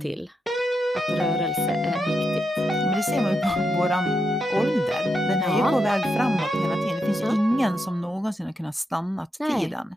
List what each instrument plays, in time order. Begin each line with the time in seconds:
0.47 lead electric guitar B4
0.96 lead electric guitar D#5
1.08 tine electric piano D#3 G#3 C#4 F#4 B4
1.20 lead electric guitar F#5
1.57 tine electric piano D#3 G#3 C#4 F#4 B4
1.69 lead electric guitar F5
1.95 lead electric guitar D#5
2.07 tine electric piano D#3 G#3 C#4 F#4 B4
2.57 tine electric piano D#3 G#3 C#4 F#4 B4
2.70 lead electric guitar F#5
2.94 lead electric guitar F5
3.07 tine electric piano D#3 G#3 C#4 F#4 B4
3.18 lead electric guitar D#5
3.44 lead electric guitar F5
3.56 tine electric piano D#3 G#3 C#4 F#4 C#5
3.93 lead electric guitar F#5
4.06 tine electric piano D#3 G#3 C#4 F#4 G#4
4.41 lead electric guitar B4
4.56 tine electric piano D#3 G#3 C#4 F#4 C#5
4.91 lead electric guitar D#5
5.05 tine electric piano D#3 G#3 C#4 F#4 B4
5.16 lead electric guitar F#5
5.54 tine electric piano D#3 G#3 C#4 F#4 B4
5.65 lead electric guitar E5
5.89 lead electric guitar D#5
6.03 tine electric piano D#3 G#3 C#4 F#4 C#5, lead electric guitar G#5
6.39 lead electric guitar C#5
6.53 tine electric piano D#3 G#3 C#4 F#4 A#4
7.02 tine electric piano D#3 G#3 C#4 F#4 B4
7.39 tine electric piano G#5
7.51 tine electric piano D#3 G#3 C#4 F#4 B4
7.65 tine electric piano E5
7.89 tine electric piano E5
8.03 tine electric piano D#3 G#3 C#4 F#4 B4
8.14 tine electric piano C#5
8.53 tine electric piano D#3 G#3 C#4 F#4 C#5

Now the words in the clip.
till, att rörelse är Mm. viktigt. Ja, Men det ser man ju på våran ålder. Den är ju på väg framåt hela tiden. Det finns ju ingen som någonsin har kunnat stanna tiden.